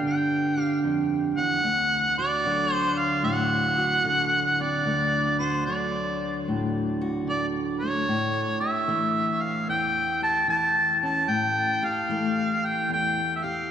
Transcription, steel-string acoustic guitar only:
0.00 0.83 G2 medium
0.00 0.03 D3 medium
0.00 1.60 D3 medium
0.00 1.61 B3 medium
0.00 1.40 D4 medium
0.00 0.56 G4 medium
0.57 1.61 G4 medium
0.84 1.37 F2 medium
1.37 1.63 E2 medium
1.64 4.84 D2 medium
2.19 3.77 F#4 medium
2.45 4.03 D3 medium
2.45 5.67 F#3 medium
3.23 4.04 A2 medium
3.78 4.82 F#4 medium
4.04 5.66 D3 medium
4.60 4.83 C4 medium
4.86 8.07 D2 medium
5.40 7.00 F#4 medium
5.67 7.26 D3 medium
5.67 8.08 F#3 medium
6.48 7.28 A2 medium
7.01 8.05 F#4 medium
7.27 8.07 D3 medium
7.82 8.87 A3 medium
8.08 9.69 A2 medium
8.61 10.22 G4 medium
8.88 10.47 E3 medium
8.88 11.26 A3 medium
9.68 11.26 E2 medium
10.22 11.31 G4 medium
10.48 11.26 E3 medium
11.03 11.26 C#4 medium
11.28 12.90 A2 medium
11.83 13.43 G4 medium
12.09 13.70 E3 medium
12.09 13.71 A3 medium
12.89 13.71 E2 medium
13.44 13.71 G4 medium

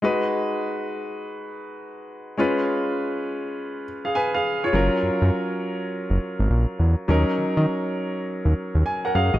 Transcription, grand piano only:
0.02 2.34 G#3 medium
0.02 2.34 D#4 medium
0.02 2.35 F#4 medium
0.02 2.35 B4 medium
2.37 4.69 G#3 medium
2.37 4.70 C#4 medium
2.37 3.83 F4 medium
2.37 3.83 B4 medium
4.05 4.15 G#4 soft
4.05 4.15 F5 medium
4.15 4.33 B4 medium
4.15 4.33 G#5 medium
4.34 4.62 G#4 medium
4.34 4.62 F5 medium
4.64 4.73 F4 medium
4.64 4.91 C#5 medium
4.73 7.05 F#3 medium
4.73 7.05 C#4 medium
4.73 7.05 F4 medium
4.73 7.06 A#4 medium
7.08 9.39 F#3 medium
7.08 9.39 C#4 medium
7.08 9.39 D#4 medium
7.08 8.83 A#4 medium
8.86 9.03 G#5 medium
9.05 9.15 A#4 medium
9.05 9.15 F#5 medium
9.15 9.33 G#4 medium
9.15 9.33 F5 medium
9.34 9.39 F#4 medium
9.34 9.39 D#5 medium

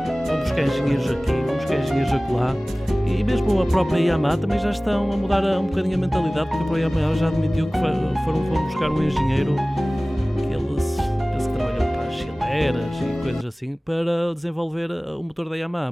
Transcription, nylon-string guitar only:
0.00 0.44 E3 medium
0.07 0.47 B3 medium
0.07 0.47 C#4 medium
0.07 0.47 G#4 medium
0.46 1.25 B2 medium
0.66 1.24 B3 medium
0.66 1.24 C#4 medium
0.66 1.24 G#4 medium
1.27 2.06 D#3 medium
1.27 1.53 C#4 medium
1.27 1.54 F4 medium
1.27 1.54 G4 medium
1.68 2.25 C#4 medium
1.68 2.26 F4 medium
1.68 2.26 G4 medium
2.09 2.47 A#2 medium
2.28 2.85 G#3 medium
2.28 2.85 C#4 medium
2.28 2.86 F#4 medium
2.88 3.67 G#3 medium
2.88 3.14 C4 medium
2.88 3.15 F4 medium
2.88 3.15 G4 medium
3.30 3.87 C4 medium
3.30 3.87 F4 medium
3.30 3.88 G4 medium
3.70 4.49 D#3 medium
3.91 4.48 C4 medium
3.91 4.48 F4 medium
3.91 4.48 G4 medium
4.50 5.30 A#3 soft
4.50 4.88 C#4 soft
4.50 4.88 G#4 soft
4.50 4.88 C5 medium
4.92 5.49 C#4 medium
4.92 5.49 G#4 medium
4.92 5.49 C5 medium
5.32 6.10 F3 soft
5.51 6.09 C#4 medium
5.51 6.09 G#4 medium
5.51 6.09 C5 medium
6.13 6.91 C#3 medium
6.13 6.39 E3 soft
6.13 6.39 G#3 medium
6.13 6.39 D#4 medium
6.53 6.93 E3 medium
6.53 6.93 G#3 medium
6.53 6.93 D#4 medium
6.94 7.72 G#2 soft
7.14 7.71 E3 medium
7.14 7.72 G#3 medium
7.14 7.72 D#4 medium
7.73 8.53 C3 medium
7.73 8.14 F#3 medium
7.73 8.14 A#3 medium
7.73 8.14 C4 medium
8.35 8.93 F#3 medium
8.35 8.93 A#3 medium
8.35 8.93 C4 medium
8.54 8.93 C3 soft
8.96 9.22 F#3 soft
8.96 9.22 A3 soft
8.96 9.22 C4 medium
9.36 10.15 C#3 medium
9.36 9.62 G3 medium
9.36 9.62 C4 soft
9.36 9.63 F4 medium
9.77 10.34 G3 medium
9.77 10.34 C4 medium
9.77 10.35 F4 medium
10.17 10.56 G#2 medium
10.36 10.74 C#4 soft
10.36 10.74 F4 medium
10.36 10.74 G4 medium
10.77 11.37 C4 medium
10.77 11.38 F4 medium
10.77 11.38 G4 medium
10.98 11.77 G#3 soft
11.38 11.65 C4 medium
11.38 11.65 F4 medium
11.38 11.65 G4 medium
11.79 12.58 D#3 medium
11.79 12.34 C4 medium
11.79 12.34 F4 soft
11.79 12.34 G4 medium
12.61 13.40 E3 soft
12.61 12.87 B3 medium
12.61 12.87 C#4 soft
12.61 12.87 G#4 soft
13.01 13.41 B3 medium
13.01 13.41 C#4 medium
13.01 13.41 G#4 medium

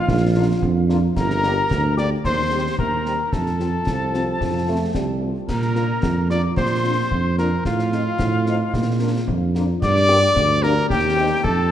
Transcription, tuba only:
0.09 0.54 A#1 medium
0.63 1.08 F2 medium
1.17 1.62 G1 medium
1.71 2.16 D2 medium
2.25 2.70 D#2 medium
2.79 3.24 D#2 medium
3.33 3.78 F2 medium
3.87 4.32 C2 medium
4.41 4.86 F2 medium
4.95 5.35 C2 soft
5.49 5.94 A#2 medium
6.03 6.48 F2 medium
6.57 7.02 A#2 medium
7.11 7.56 F2 medium
7.65 8.10 A2 medium
8.19 8.65 A2 medium
8.74 9.19 A#2 medium
9.28 9.73 F2 medium
9.82 10.27 G2 medium
10.36 10.81 D2 medium
10.90 11.35 D#2 medium
11.44 11.71 F2 medium

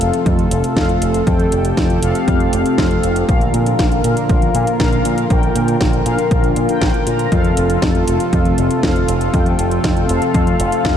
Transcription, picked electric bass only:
0.01 0.11 F1 medium
0.26 0.45 F2 medium
0.51 0.61 F1 medium
0.77 0.96 F2 medium
1.02 1.21 F1 medium
1.27 1.46 F2 medium
1.52 1.72 F1 medium
1.77 1.97 F2 medium
2.03 2.12 F1 medium
2.28 2.47 F2 medium
2.53 2.63 F1 medium
2.78 2.98 F2 loud
3.03 3.23 F1 medium
3.29 3.48 A#1 medium
3.54 3.73 A#2 medium
3.79 3.98 A#1 medium
4.04 4.14 A#2 medium
4.30 4.49 A#1 medium
4.55 4.64 A#2 loud
4.80 4.99 A#1 loud
5.05 5.24 A#2 medium
5.30 5.50 A#1 medium
5.56 5.75 A#2 medium
5.81 6.00 A#1 medium
6.06 6.16 A#2 medium
6.31 6.51 A#1 medium
6.56 6.66 A#2 loud
6.82 6.91 A#1 medium
7.07 7.26 A#2 medium
7.32 7.51 F2 medium
7.57 7.77 F1 medium
7.82 8.02 F2 medium
8.08 8.17 F1 medium
8.33 8.52 F2 medium
8.58 8.68 F1 medium
8.83 9.03 F2 loud
9.08 9.28 F1 medium
9.34 9.53 F2 medium
9.59 9.78 F1 medium
9.84 10.03 F2 medium
10.09 10.19 F1 medium
10.35 10.54 F2 medium
10.60 10.69 F1 loud
10.85 10.97 F2 loud

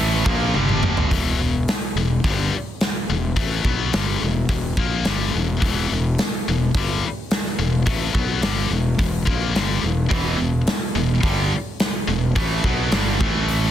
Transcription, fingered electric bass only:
0.00 0.22 A1 medium
0.27 0.53 A#1 loud
0.55 1.07 G1 medium
1.11 1.37 E1 medium
1.39 1.65 E1 medium
1.95 2.21 E1 medium
2.25 2.50 G1 medium
3.09 3.35 E1 medium
3.37 3.63 A1 medium
3.65 3.91 B1 medium
3.94 4.19 G1 medium
4.22 4.47 E1 medium
4.49 4.75 E1 medium
4.77 5.03 A#1 medium
5.06 5.32 G1 medium
5.35 5.61 E1 medium
5.62 5.88 E1 medium
5.92 6.17 E1 medium
6.48 6.73 E1 medium
6.75 7.01 G1 medium
7.59 7.85 E1 medium
8.15 8.41 B1 medium
8.42 8.69 G1 medium
8.70 8.97 E1 medium
9.00 9.25 E1 medium
9.27 9.53 A#1 medium
9.54 9.81 G1 medium
9.83 10.09 E1 medium
10.11 10.37 E1 medium
10.39 10.65 E1 medium
10.95 11.21 E1 medium
11.24 11.50 G1 medium
12.08 12.34 E1 medium
12.36 12.62 A1 medium
12.65 12.90 B1 medium
12.93 13.18 G1 medium
13.21 13.71 A1 loud

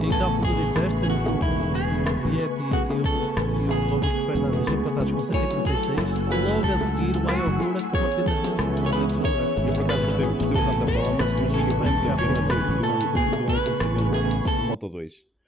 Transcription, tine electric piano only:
0.00 0.13 E3 medium
0.00 0.11 B3 medium
0.00 0.13 C#4 medium
0.00 0.12 G#4 medium
0.07 1.03 C#3 medium
0.07 1.04 A3 medium
0.11 1.05 B3 medium
0.11 1.07 G#5 loud
1.05 2.66 C#3 medium
1.05 2.68 A3 medium
1.09 2.69 B3 medium
1.09 2.70 G#4 medium
2.70 2.89 C#3 medium
2.70 2.89 A3 medium
2.70 2.90 B3 medium
2.70 2.90 G#4 medium
3.66 4.47 C#3 medium
3.66 4.48 A3 medium
3.70 4.50 B3 medium
3.70 4.51 G#4 medium
4.50 5.27 C#3 medium
4.50 5.29 A3 medium
4.54 5.30 B3 medium
4.54 5.31 G#4 medium
5.29 6.25 F#3 medium
5.29 6.26 A3 medium
5.33 6.27 E4 medium
5.33 6.28 G#5 medium
6.27 7.88 F#3 medium
6.27 7.89 A3 medium
6.31 7.90 E4 medium
6.31 7.91 G#5 medium
7.92 8.11 E3 medium
7.92 8.11 B3 medium
7.92 8.12 C#4 medium
7.92 8.12 G#4 medium
8.88 10.17 E3 medium
8.88 10.18 B3 medium
8.93 10.19 C#4 medium
8.93 10.20 G#4 medium
10.20 10.47 E3 medium
10.20 10.48 B3 medium
10.20 10.48 C#4 medium
10.20 10.49 G#4 medium
10.51 11.47 C#3 medium
10.51 11.48 A3 medium
10.55 11.49 B3 medium
10.55 11.50 G#5 loud
11.49 13.10 C#3 medium
11.49 13.11 A3 medium
11.53 13.12 B3 medium
11.53 13.13 G#5 medium
13.13 13.32 C#3 medium
13.13 13.33 A3 medium
13.13 13.33 B3 medium
13.13 13.34 G#4 medium
14.09 14.75 C#3 medium
14.09 14.75 A3 medium
14.14 14.75 B3 medium
14.14 14.75 G#5 medium

